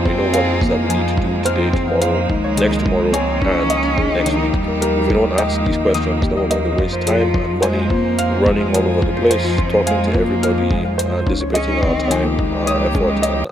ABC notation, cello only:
X:1
M:4/4
L:1/16
Q:1/4=107
K:Fm
V:1 name="Cello"
C4 B,4 A,2 C4 z2 | A,6 C2 D6 E2 | G,6 A,2 B,6 z2 | F,6 A,2 B,4 A,3 z |
F,6 A,2 B,4 A,3 z | z2 D2 C3 B, A,3- A,/2 B,/2 A,3 z |]